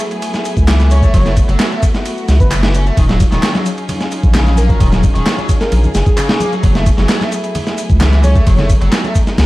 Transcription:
Already playing: string section F#3 A3 B3 E4 G#4
0.11 ride, shaker
0.22 ride, shaker
0.34 snare, shaker
0.45 ride, shaker
0.57 sub bass C#2, kick, shaker
0.68 overdriven electric guitar E3, snare, clap, ride, shaker
0.80 snare, shaker
0.91 overdriven electric guitar C#4, digital synth lead C#5, ride, shaker
1.02 overdriven electric guitar A3, digital synth lead C#5, kick, shaker
1.14 sub bass F#1, overdriven electric guitar F#3, string section F#4, digital synth lead C#5, kick, ride, shaker
1.26 overdriven electric guitar A3, snare, shaker
1.37 kick, ride, shaker
1.48 sub bass F#1, overdriven electric guitar F#3, ride, shaker
1.60 snare, clap, ride, shaker
1.72 overdriven electric guitar A3, shaker
1.83 kick, ride, shaker
1.95 snare, shaker
2.06 ride, shaker
2.17 shaker
2.28 sub bass C#2, snare, ride, shaker
2.40 sub bass F#1, digital synth lead B4, kick, shaker
2.50 overdriven electric guitar E3, digital synth lead B4, clap, ride, shaker
2.63 snare, shaker
2.74 overdriven electric guitar C#4, ride, shaker
2.86 overdriven electric guitar A3, shaker
2.97 sub bass D#1, overdriven electric guitar D#3, string section C#4 D#4 F4 G#4, kick, ride, shaker
3.09 overdriven electric guitar F#3, snare, high conga, shaker
3.20 kick, ride, shaker
3.32 sub bass D#1, overdriven electric guitar D#3, snare, shaker
3.43 snare, clap, ride, shaker
3.54 overdriven electric guitar F#3, snare, high conga, shaker
3.66 ride, shaker
3.78 ride, shaker
3.89 ride, high conga, low conga, shaker
4.00 snare, shaker
4.12 ride, shaker
4.23 sub bass A#1, kick, high conga, shaker
4.34 overdriven electric guitar C#3, snare, clap, ride, low conga, shaker
4.46 snare, shaker
4.56 overdriven electric guitar A#3, digital synth lead A#4, ride, high conga, shaker
4.69 overdriven electric guitar F#3, digital synth lead A#4, kick, shaker
4.80 sub bass D#1, overdriven electric guitar D#3, kick, ride, shaker
4.92 overdriven electric guitar F#3, snare, high conga, low conga, shaker
5.03 kick, ride, low conga, shaker
5.15 sub bass D#1, overdriven electric guitar D#3, ride, shaker
5.26 snare, clap, ride, shaker
5.38 overdriven electric guitar F#3, high conga, shaker
5.49 kick, ride, shaker
5.60 digital synth lead A#4, snare, shaker
5.72 sub bass A#1, ride, high conga, shaker
5.84 low conga, shaker
5.94 sub bass F#1, digital synth lead G#4, snare, ride, shaker
6.06 kick, high conga, shaker
6.17 overdriven electric guitar C#3, clap, ride, shaker
6.29 snare, shaker
6.40 overdriven electric guitar A#3, ride, high conga, shaker
6.52 overdriven electric guitar F#3, shaker
6.62 sub bass F#1, string section F#3 A3 B3 E4, overdriven electric guitar F#3, kick, ride, shaker
6.75 overdriven electric guitar A3, snare, high conga, shaker
6.86 kick, ride, shaker
6.98 sub bass F#1, overdriven electric guitar F#3, snare, shaker
7.09 snare, clap, ride, shaker
7.21 overdriven electric guitar A3, snare, high conga, shaker
7.32 ride, shaker
7.44 ride, shaker
7.55 ride, high conga, low conga, shaker
7.67 snare, shaker
7.78 ride, shaker
7.90 sub bass C#2, kick, high conga, shaker
8.01 overdriven electric guitar E3, snare, clap, ride, low conga, shaker
8.12 snare, shaker
8.24 overdriven electric guitar C#4, digital synth lead C#5, ride, high conga, shaker
8.35 overdriven electric guitar A3, digital synth lead C#5, kick, shaker
8.46 sub bass F#1, overdriven electric guitar F#3, string section D#4, digital synth lead C#5, kick, ride, shaker
8.57 overdriven electric guitar A3, snare, high conga, low conga, shaker
8.69 kick, ride, low conga, shaker
8.81 sub bass F#1, overdriven electric guitar F#3, ride, shaker
8.92 snare, clap, ride, shaker
9.04 overdriven electric guitar A3, high conga, shaker
9.15 kick, ride, shaker
9.27 snare, shaker
9.38 sub bass C#2, snare, ride, high conga, shaker

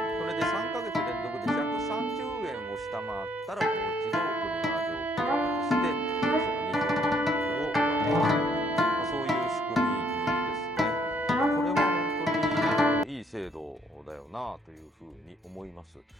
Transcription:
Already playing: koto A2 A4, soprano saxophone E4
0.41 koto F4
0.95 koto E4, soprano saxophone F4
1.46 koto D4, soprano saxophone A4, taiko high
2.00 taiko high
2.54 soprano saxophone B4
3.60 soprano saxophone A4, koto A4, taiko rim
4.13 soprano saxophone E4, koto F4
4.42 koto E4
4.64 koto E4
5.17 koto D4, soprano saxophone F4
5.71 koto F4, soprano saxophone A4, taiko high
6.22 koto E4, taiko high
6.73 koto D4, soprano saxophone B4
6.81 koto D4
6.89 koto D4
6.96 koto D4
7.03 koto D4
7.12 koto D4
7.26 koto E4
7.74 koto D4, soprano saxophone A4, taiko rim
8.00 koto A2
8.04 koto B2 D3
8.11 koto E3
8.15 koto F3
8.20 koto A3 B3
8.24 koto D4, soprano saxophone E4
8.29 koto E4
8.78 koto F4
9.26 koto E4, soprano saxophone F4
9.76 koto F4, soprano saxophone A4, taiko high
10.27 koto F4, taiko high
10.77 koto E4, soprano saxophone B4, taiko rim
11.29 koto D4
11.76 koto F4, soprano saxophone A4, taiko rim
12.26 koto E4, soprano saxophone E4
12.34 koto E4
12.43 koto E4
12.51 koto E4 F5
12.57 koto E4 E5
12.61 koto E4 B4 D5
12.66 koto F4 A4
12.71 koto E4
12.78 koto D4

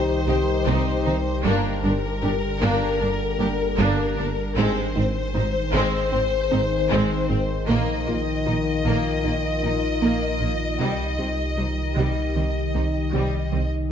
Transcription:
Already playing: sub bass C2, synth arpeggio sound D#3, french horn section D#3 G4, synth drone G3 D#4 G4 C5, violin section C5
0.28 double bass section C2, cello section C3, synth arpeggio sound D#3, viola section D#4, violin section G4
0.66 double bass section C2, synth arpeggio sound C3, cello section C3, violin section C4, viola section D#4
1.05 double bass section C2, cello section C3, synth arpeggio sound D#3, violin section D#4, viola section D#4
1.44 double bass section G1, sub bass G1, cello section G2, french horn section D3 A#4, synth arpeggio sound G3, violin section A#3 A#4, viola section D4, synth drone D4 A#4
1.83 double bass section G1, cello section G2, viola section D4, violin section D4, synth arpeggio sound D4
2.21 double bass section G1, cello section G2, viola section D4, synth arpeggio sound D4, violin section G4
2.61 double bass section G1, cello section G2, synth arpeggio sound G3, violin section A#3, viola section D4
2.99 double bass section G1, cello section G2, synth arpeggio sound A#3, violin section D4, viola section D4
3.39 double bass section G1, cello section G2, synth arpeggio sound A#3, viola section D4, violin section G4
3.78 double bass section G1, cello section G2, synth arpeggio sound G3, violin section A#3, viola section D4
4.17 double bass section G1, cello section G2, synth arpeggio sound A#3, viola section D4, violin section D4
4.56 sub bass G#1, double bass section G#1, cello section G#2, french horn section D#3 C5, synth drone D#3 D#4 G#4 C5, violin section G#3 C5, synth arpeggio sound G#3, viola section C4
4.96 double bass section G#1, cello section G#2, viola section C4, violin section C4, synth arpeggio sound D#4
5.34 double bass section G#1, cello section G#2, viola section C4, synth arpeggio sound D#4, violin section D#4
5.73 double bass section G#1, cello section G#2, violin section G#3, synth arpeggio sound G#3, viola section C4
6.11 double bass section G#1, cello section G#2, viola section C4, synth arpeggio sound C4, violin section C4
6.50 double bass section G#1, cello section G#2, viola section C4, synth arpeggio sound C4, violin section D#4
6.90 double bass section G#1, cello section G#2, violin section G#3, synth arpeggio sound G#3, viola section C4
7.29 double bass section G#1, cello section G#2, viola section C4, synth arpeggio sound C4, violin section C4
7.67 sub bass A#1, double bass section A#1, cello section A#2, viola section A#3, violin section A#3 D#5, synth arpeggio sound A#3, synth drone F4 D#5, french horn section A#4
8.07 double bass section A#1, cello section A#2, violin section A#3, viola section A#3, synth arpeggio sound F4
8.46 double bass section A#1, cello section A#2, viola section A#3, violin section D#4, synth arpeggio sound F4
8.85 double bass section A#1, cello section A#2, synth arpeggio sound A#3, viola section A#3, violin section A#3
9.24 double bass section A#1, cello section A#2, violin section A#3, viola section A#3, synth arpeggio sound D#4
9.63 double bass section A#1, cello section A#2, viola section A#3, synth arpeggio sound D#4, violin section D#4
10.02 double bass section A#1, cello section A#2, viola section A#3, synth arpeggio sound A#3, violin section A#3
10.41 double bass section A#1, cello section A#2, violin section A#3, viola section A#3, synth arpeggio sound D#4
10.79 double bass section C2, sub bass C2, synth arpeggio sound C3, cello section C3, synth drone D#3 D#4 G4, french horn section D#3 G4, violin section G3, viola section G3
11.19 double bass section C2, cello section C3, synth arpeggio sound G3, viola section G3, violin section C4
11.58 double bass section C2, cello section C3, viola section G3, synth arpeggio sound G3, violin section D#4
11.96 double bass section C2, synth arpeggio sound C3, cello section C3, violin section G3, viola section G3
12.35 double bass section C2, cello section C3, synth arpeggio sound D#3, viola section G3, violin section C4
12.74 double bass section C2, cello section C3, synth arpeggio sound D#3, viola section G3, violin section D#4
13.12 double bass section C2, cello section C3, synth arpeggio sound C3, viola section G3, violin section G3
13.51 double bass section C2, cello section C3, synth arpeggio sound D#3, viola section G3, violin section C4

